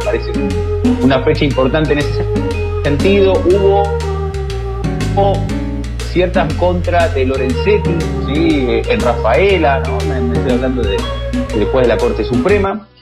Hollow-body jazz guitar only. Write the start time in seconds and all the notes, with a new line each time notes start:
0.35 G#3 C#4 D4
2.35 G#3 C#4 D4
3.00 G#3 C#4 D4
4.84 D#3 G3 C#4 F#4
5.50 G#3 C#4 D4
6.35 G#3 C#4 D4
7.85 D#3 G3 C#4 F#4
8.35 D#3 G3 C#4 F#4
10.35 D#3 G3 C#4 F#4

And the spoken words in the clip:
parece una fecha importante en ese sentido. Hubo ciertas contra de Lorenzetti, ¿sí? en Rafaela, ¿no? Me, estoy hablando de, del juez de la Corte Suprema.